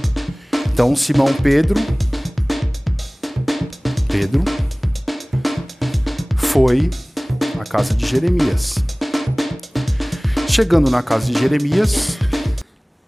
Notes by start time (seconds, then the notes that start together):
0.04 kick, closed hi-hat
0.16 snare
0.28 high conga
0.53 snare, closed hi-hat
0.65 kick
0.78 open hi-hat
0.90 high conga
1.02 closed hi-hat
1.14 snare, low conga
1.26 snare, closed hi-hat
1.39 kick, low conga
1.51 closed hi-hat
1.63 kick, high conga
1.76 snare, closed hi-hat
1.88 kick, low conga
2.00 kick, closed hi-hat
2.13 snare
2.25 closed hi-hat, high conga
2.38 kick
2.50 snare, closed hi-hat
2.62 kick
2.74 closed hi-hat
2.86 kick, high conga
2.99 open hi-hat
3.23 snare, closed hi-hat
3.36 low conga
3.48 snare, closed hi-hat
3.61 high conga
3.73 closed hi-hat
3.85 snare, low conga
3.97 kick, closed hi-hat
4.10 snare
4.22 closed hi-hat, high conga
4.34 kick
4.46 snare, closed hi-hat
4.59 kick
4.71 closed hi-hat
4.83 kick, high conga
4.95 closed hi-hat
5.08 snare
5.20 closed hi-hat
5.33 low conga
5.45 snare, closed hi-hat
5.57 high conga
5.69 closed hi-hat
5.81 snare, low conga
5.94 kick, closed hi-hat
6.06 snare
6.18 closed hi-hat, high conga
6.31 kick
6.43 snare, closed hi-hat
6.56 kick
6.68 closed hi-hat
6.80 kick, high conga
6.92 open hi-hat
7.17 snare, closed hi-hat
7.29 low conga
7.41 snare, closed hi-hat
7.54 high conga
7.66 closed hi-hat
7.78 snare, low conga
7.90 kick, closed hi-hat
8.03 snare
8.15 closed hi-hat, high conga
8.27 kick
8.40 snare, closed hi-hat
8.52 kick
8.64 closed hi-hat
8.77 kick, high conga
8.89 closed hi-hat
9.01 snare
9.14 snare, closed hi-hat
9.27 low conga
9.38 snare, closed hi-hat
9.51 high conga
9.63 closed hi-hat
9.75 snare, low conga
9.88 kick, closed hi-hat
10.00 snare
10.12 closed hi-hat, high conga
10.24 kick
10.37 snare, closed hi-hat
10.49 kick
10.61 closed hi-hat
10.74 kick, high conga
10.86 open hi-hat
11.11 snare, closed hi-hat
11.22 low conga
11.35 snare, closed hi-hat
11.47 high conga
11.60 closed hi-hat
11.72 snare, low conga
11.84 kick, closed hi-hat
11.97 snare
12.08 closed hi-hat, high conga
12.21 kick
12.33 snare, closed hi-hat
12.46 kick
12.58 closed hi-hat